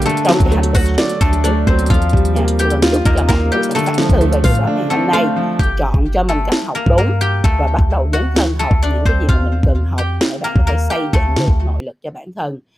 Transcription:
Already playing: A#3 F4 G4 A#4 G5
0.02 D3 A4, closed hi-hat
0.06 A3, closed hi-hat
0.17 closed hi-hat
0.25 F#3, snare, closed hi-hat
0.33 closed hi-hat
0.40 D2, kick, closed hi-hat
0.52 A3, closed hi-hat
0.63 closed hi-hat
0.75 D2 F#4 F#5, kick, open hi-hat
0.86 closed hi-hat
0.98 D5, snare, closed hi-hat
1.09 closed hi-hat
1.21 D2 A3 D4 A4, kick, closed hi-hat
1.33 closed hi-hat
1.44 A3 D4 D5, closed hi-hat
1.67 D2 F#3 C4 C5, kick
1.79 closed hi-hat
1.86 D#2 F3 F4, kick, closed hi-hat
1.91 F5, closed hi-hat
2.02 closed hi-hat
2.09 D#2 G3, kick, closed hi-hat
2.17 closed hi-hat
2.25 closed hi-hat
2.36 A#3, closed hi-hat
2.48 closed hi-hat
2.59 G4 G5, closed hi-hat
2.70 closed hi-hat
2.82 F4, snare, closed hi-hat
2.94 closed hi-hat
3.05 D#2 A#3 D#4 A#4, kick, closed hi-hat
3.17 closed hi-hat
3.29 D#2 A#3 A#4, kick, snare, closed hi-hat
3.52 G3 G4 G5
3.63 closed hi-hat
3.71 D3 A4, closed hi-hat
3.76 A3, closed hi-hat
3.86 closed hi-hat
3.94 F3, snare, closed hi-hat
4.02 closed hi-hat
4.09 D2, kick, closed hi-hat
4.21 A3, closed hi-hat
4.33 closed hi-hat
4.44 A2 F4 F5, kick, open hi-hat
4.55 closed hi-hat
4.67 D4
4.90 A3 C4 A4
5.13 A3 F4 F5
5.36 F3
5.59 G1 G4 G5, kick
5.63 closed hi-hat
5.94 G1, kick
6.29 A3 A4
6.52 snare
6.75 A#3 A#4
6.86 G2, kick
6.98 A#3 A#4
7.21 G4 G5
7.44 D2 A3 A4, kick
7.79 D2, kick
8.13 F#4 F#5
8.36 snare
8.59 A3 A4
8.71 D2, kick
8.82 D4 D5
9.06 D2 C4 C5, kick
9.29 D#2 F4 F5, kick
9.63 D#2, kick
9.86 F2
9.98 G4 G5
10.21 snare
10.44 A#3 A#4
10.56 D#2, kick
10.67 A#3 A#4
10.90 G4 G5
11.13 D2 A3 A4, kick
11.36 D3, snare
11.48 D2, kick

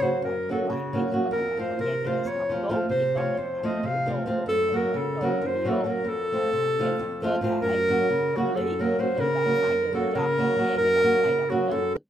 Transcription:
Already playing: C#3
0.01 F#3 A#3 C#4 F#4 C5
0.22 F#2 A#4
0.49 F#3 A#3 C#4 F#4 A4
0.70 C#3 F#4
0.93 F#3 A#3 C#4 F#4
1.11 F#3 A#3 C#4 F#4
1.31 F2 A#4
1.57 F3 A3 C4 F4 C5
1.79 C3 A#4
2.05 F3 A3 C4 F4 C5
2.25 F2 C#5
2.49 F3 A3 C4 F4
2.69 F3 A3 C4 F4
2.89 C3 C5
3.15 F3 A3 C4 F4 C#5
3.37 F2 C5
3.63 F3 A3 C4 F4 D#5
3.83 C3 F5
4.06 F3 A3 C4 F4
4.26 F3 A3 C4 F4
4.46 F#2 A4
4.72 F#3 A#3 C#4 F#4
4.76 A#4
4.94 C#3 A4
5.21 F#3 A#3 C#4 F#4 A#4
5.42 F#2
5.46 C5
5.65 F#3 A#3 C#4 F#4 A4
5.84 F#3 A#3 C#4 F#4
5.89 A#4
6.04 F2
6.09 A4
6.32 F3 A3 C4 F4
6.53 C3
6.79 F3 A3 C4 F4
6.99 F2
7.22 F3 A3 C4 F4
7.41 F3 A3 C4 F4
7.62 F#2 A#4
7.89 F#3 A#3 C#4 F#4
8.10 C#3
8.36 F#3 A#3 C#4 F#4
8.56 F#2 A4
8.79 F#3 A#3 C#4 F#4 A#4
8.99 F#3 A#3 C#4 F#4 C5
9.18 C#3 A#4
9.45 F#3 A#3 C#4 F#4
9.66 F#2
9.93 F#3 A#3 C#4 F#4 A4
10.15 C#3 A#4
10.38 F#3 A#3 C#4 F#4
10.56 F#3 A#3 C#4 F#4
10.76 F#2 A#4
11.03 F#3 A#3 C#4 F#4
11.25 C#3
11.50 F#3 A#3 C#4 F#4
11.71 F#2 A4

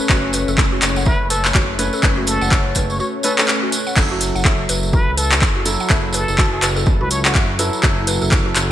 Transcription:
Already playing: A3 C#4
0.09 F#1 A3 C#4 F#4 B4 C#5, kick, clap, tambourine
0.33 B4, open hi-hat, tambourine
0.48 F#1 A4, tambourine
0.58 kick, clap, tambourine
0.72 F#4
0.82 F#1, clap, open hi-hat, tambourine
0.96 F#5, tambourine
1.05 B4 E5, kick, tambourine
1.20 F#1
1.30 A4 B4, open hi-hat, tambourine
1.44 clap, tambourine
1.54 F#1 F#4, kick, clap, tambourine
1.79 A3 C#4 B4, open hi-hat, tambourine
1.93 A4, tambourine
2.03 F#1 A3 C#4 B4, kick, clap, tambourine
2.17 F#4
2.27 A4, open hi-hat, tambourine
2.41 F#1 F#5, tambourine
2.51 E5, kick, clap, tambourine
2.75 F#1 B4, kick, open hi-hat, tambourine
2.90 C#5, tambourine
2.99 F#4 C#5, tambourine
3.23 A3 C#4 A4 B4, open hi-hat, tambourine
3.38 A3 C#4 A4 B4, clap, tambourine
3.48 clap, tambourine
3.63 F#4
3.72 open hi-hat, tambourine
3.87 F#5, tambourine
3.96 F#1 F#3 E4 A4, kick, clap, tambourine, crash
4.11 F#4
4.21 open hi-hat, tambourine
4.35 F#1 F#5, tambourine
4.45 E5, kick, clap, tambourine
4.69 F#1 B4, open hi-hat, tambourine
4.83 tambourine
4.93 F#4 B4, kick, tambourine
5.08 C#2
5.17 A4 B4, open hi-hat, tambourine
5.32 A4, clap, tambourine
5.42 F#1, kick, clap, tambourine
5.56 F#4
5.65 F#3 E4 A4, open hi-hat, tambourine
5.80 F#5, tambourine
5.89 F#1 F#3 E4 A4 E5, kick, clap, tambourine
6.13 A4 B4, open hi-hat, tambourine
6.28 F#1, tambourine
6.38 F#4, kick, clap, tambourine
6.53 A4
6.62 F#1 B4, clap, open hi-hat, tambourine
6.76 A4, tambourine
6.86 kick, tambourine
7.01 C#2 F#4 B4
7.11 C#5, open hi-hat, tambourine
7.25 C#5 F#5, clap, tambourine
7.35 F#1 E5, kick, clap, tambourine
7.59 F#3 E4 A4 B4, open hi-hat, tambourine
7.73 tambourine
7.83 F#1 F#3 E4 F#4 A4, kick, clap, tambourine
8.07 B4, open hi-hat, tambourine
8.22 F#1 A4, tambourine
8.31 kick, clap, tambourine
8.46 F#4
8.56 F#1, clap, open hi-hat, tambourine

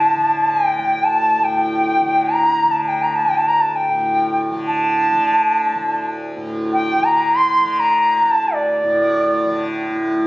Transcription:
Already playing: D2 A2 D3 A5
0.15 D3
0.50 G5
0.78 D2
1.04 A5
1.38 A2
1.44 G5
2.01 D3
2.34 A#5
2.64 D3
2.71 A5
2.88 G5
3.03 A#5
3.15 A5
3.26 D2 G5
3.37 A5
3.48 A#5
3.61 A5
3.76 G5
3.88 A2
4.51 D3
4.67 A5
5.12 D3
5.75 D2
6.37 A2
6.73 G5
6.98 D3
7.04 A#5
7.36 C6
7.60 D3
7.80 A#5
8.21 D2
8.26 A#5
8.31 A5
8.54 D5
8.84 A2
9.45 D3
9.90 A2

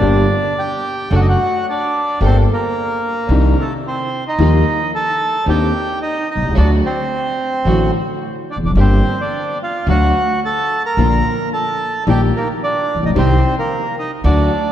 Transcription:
Already playing: D4 D5
0.00 G1 G2 D3 G3 A#3 D4 G4
0.58 G4 G5
1.11 F#1 F#2 F#3 A3 D4 F#4 A4
1.15 F#4 F#5
1.21 D#5
1.28 F#4 F#5
1.69 D4 D5
2.20 G1 G2 G3 A#3 D4 G4 A4
2.25 C4 C5
2.53 A#3 A#4
3.29 C2 C3 D#3 C4 D4 D#4 G4
3.60 A3 A4
3.87 C4 C5
4.28 D#4 D#5
4.38 D#2 D#3 F3 G3 A#3 D#4 F4 G4
4.95 A4 A5
5.46 D#2 D#3 C4 D4 D#4 G4 G5
6.02 D#4 D#5
6.31 D#4 D#5
6.36 B1
6.42 C2
6.48 C#2
6.55 D2 D3 F#3 A3 D4 F#4 D5
6.85 C4 C5
7.65 A1 A2 D3 F#3 A3 D4 F#4
8.50 D4 D5
8.56 E1 E2
8.64 F1 F2 D4 D5
8.70 F#1 F#2
8.75 G1 G2 D3 G3 A#3 D4 G4
8.79 C4 C5
9.20 D4 D5
9.63 F4 F5
9.87 D2 D3 F#3 A3 D4 F#4 F#5
10.45 A4 A5
10.86 A#4 A#5
10.97 A#1 A#2 D3 F3 A#3 D4 F4
11.53 A4 A5
12.07 A#1 A#2 D#3 G3 A#3 D#4 G4 G5
12.36 A#3 A#4
12.63 D4 D5
12.95 A1
13.02 A#1 D#4 D#5
13.09 B1
13.15 C2 C3 D#3 G3 C4 D#4 G4 C5
13.59 A#3 A#4
13.99 D#4 D#5
14.24 D2 D3 F#3 A3 D4 F#4 D5

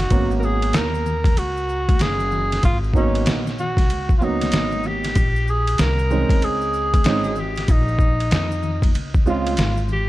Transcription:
Already playing: F#4
0.00 snare
0.10 G#1 F#3 A#3 B3 C#4, kick, ride, maracas
0.31 maracas
0.40 A#4, maracas
0.44 G#4
0.62 ride, maracas
0.73 D#2 A#4, snare, hi-hat pedal, ride, maracas
0.94 maracas
1.06 low conga, maracas
1.24 kick, ride, high conga, maracas
1.37 C#2 F#4, ride, maracas
1.57 maracas
1.69 maracas
1.89 kick, ride, high conga, maracas
1.99 F#1 G#4, snare, hi-hat pedal, ride, maracas
2.20 maracas
2.32 low conga, maracas
2.52 snare, ride, maracas
2.63 G#1 F4, kick, ride, maracas
2.84 maracas
2.94 F#3 A#3 B3 C#4 D#4, kick, high conga, maracas
3.15 ride, maracas
3.26 A#1, snare, hi-hat pedal, ride, maracas
3.47 snare, maracas
3.59 F#4, low conga, maracas
3.77 kick, snare, ride, high conga, maracas
3.89 C#2, ride, maracas
4.09 kick, maracas
4.18 F#3 A#3 B3 C#4 F4, high conga, maracas
4.24 D#4
4.41 snare, ride, high conga, maracas
4.52 G#1, snare, hi-hat pedal, ride, maracas
4.72 high conga, maracas
4.83 G4, low conga, maracas
5.04 snare, ride, maracas
5.15 A#1, kick, ride, maracas
5.36 maracas
5.48 G#4, maracas
5.67 ride, maracas
5.78 C2 A#4, snare, hi-hat pedal, ride, maracas
5.99 maracas
6.10 G#3 C4 C#4 D#4, low conga, maracas
6.29 kick, ride, high conga, maracas
6.42 C#2 G#4, ride, maracas
6.61 maracas
6.73 maracas
6.94 kick, ride, high conga, maracas
7.04 G#1 G#3 C4 C#4 D#4, snare, hi-hat pedal, ride, maracas
7.24 maracas
7.36 low conga, maracas
7.40 G4
7.56 snare, ride, maracas
7.68 A#1 D#4, kick, ride, maracas
7.88 maracas
7.99 kick, maracas
8.20 ride, maracas
8.31 F2, snare, hi-hat pedal, ride, maracas
8.51 maracas
8.63 low conga, maracas
8.82 kick, ride, high conga, maracas
8.94 C#2, ride, maracas
9.14 kick, maracas
9.26 G#3 C4 C#4 F4, maracas
9.46 ride, high conga, maracas
9.57 G#1, snare, hi-hat pedal, ride, maracas
9.77 maracas
9.89 G4, low conga, maracas

